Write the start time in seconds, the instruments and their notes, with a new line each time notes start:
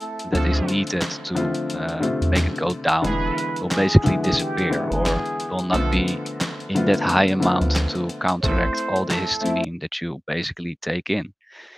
Already playing: grand piano A3 C4 E4, muted trumpet A4
0.00 closed hi-hat
0.19 closed hi-hat
0.32 sub bass D2, grand piano D3 F3 A3 C4 F4, horn section F3 A3 D4 A4, closed hi-hat
0.68 closed hi-hat
0.87 closed hi-hat
1.01 snare, clap, closed hi-hat
1.35 grand piano D3 F3 A3 C4 F4, closed hi-hat
1.54 closed hi-hat
1.70 closed hi-hat
1.89 closed hi-hat
2.00 grand piano C3 D3 A3 C4 F4, closed hi-hat
2.21 sub bass E2, closed hi-hat
2.36 snare, clap, closed hi-hat
2.56 closed hi-hat
2.70 closed hi-hat
2.89 closed hi-hat
3.02 sub bass E1, grand piano D3 E3 G#3 B3 E4, horn section E3 G#3 D4 G#4, muted trumpet B4, closed hi-hat
3.38 closed hi-hat
3.56 closed hi-hat
3.71 muted trumpet G#4, snare, clap, closed hi-hat
4.03 grand piano D3 E3 G#3 B3 E4, closed hi-hat
4.22 muted trumpet G#4, closed hi-hat
4.39 muted trumpet G4, closed hi-hat
4.58 closed hi-hat
4.69 grand piano D3 E3 G#3 B3 E4, closed hi-hat
4.91 sub bass G1, muted trumpet G#4, closed hi-hat
5.06 snare, clap, closed hi-hat
5.26 closed hi-hat
5.40 closed hi-hat
5.59 closed hi-hat
5.72 sub bass B1, grand piano D3 F3 A3 B3 F4, horn section F3 A3 D4 A4, closed hi-hat
5.93 closed hi-hat
6.08 closed hi-hat
6.26 closed hi-hat
6.41 snare, clap, closed hi-hat
6.60 closed hi-hat
6.75 grand piano D3 F3 A3 B3 F4, closed hi-hat
6.94 closed hi-hat
7.09 closed hi-hat
7.28 closed hi-hat
7.40 grand piano D3 F3 A3 B3 F4, closed hi-hat
7.61 sub bass D2, closed hi-hat
7.76 snare, clap, closed hi-hat
7.95 closed hi-hat
8.09 closed hi-hat
8.28 closed hi-hat
8.42 sub bass A1, horn section E3 A3 C4 A4, grand piano A3 C4 E4, muted trumpet C5, kick, closed hi-hat
8.78 closed hi-hat
8.96 closed hi-hat
9.10 muted trumpet A4, snare, clap, closed hi-hat
9.41 grand piano A3 C4 E4
9.46 closed hi-hat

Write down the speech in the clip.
that is needed to uh, make it go down will basically disappear or will not be in that high amount to counteract all the histamine that you basically take in.